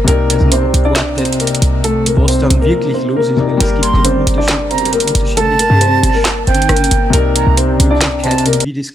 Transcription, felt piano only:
0.04 C3 C4
0.09 D#4 D5
3.37 C3 C4 D#4 D5
3.57 G3 G4
3.62 A#4 D5
7.10 C3 C4
7.15 D#4 D5

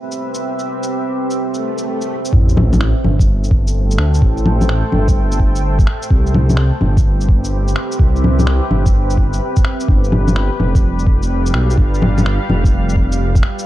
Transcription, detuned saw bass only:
2.33 A1
3.04 G1
3.99 D2
4.22 A1
4.93 G1
6.10 C2
6.82 G1
8.00 C2
8.70 G1
9.17 G1
9.89 G1
10.60 F1
11.55 B1
11.78 G1
12.49 F1

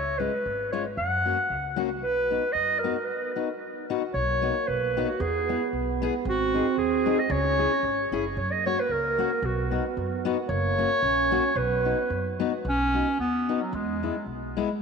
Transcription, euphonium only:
4.15 A#3
5.18 B3
6.26 C4
7.29 C#4
8.36 A#3
9.42 B3
10.48 A#3
11.03 C#4
11.55 B3

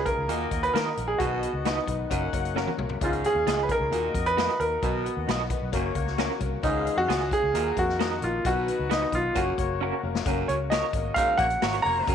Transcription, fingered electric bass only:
0.17 C#2
0.28 D#2
0.52 D#2
0.74 D#3
0.97 A#1
1.20 B1
1.53 C#2
1.87 B1
2.11 F#1
2.33 F#1
2.78 C2
3.01 C#2
3.35 D#2
3.46 C#2
3.80 C#2
3.91 D#2
4.14 F2
4.60 D#2
4.83 B1
5.17 D#2
5.28 B1
5.62 B1
5.73 F#1
5.95 C#2
6.40 C2
6.64 C#2
6.97 F2
7.08 C#2
7.43 C#2
7.54 D#2
7.77 F2
8.22 A#1
8.45 B1
8.79 C#2
9.12 B1
9.35 F#1
9.58 F#1
10.03 F1
10.26 F#1
10.49 C#2
10.94 G#1
11.28 muted fingered electric bass stroke
11.38 A#1
11.63 G#1
11.85 F1
12.07 F#1

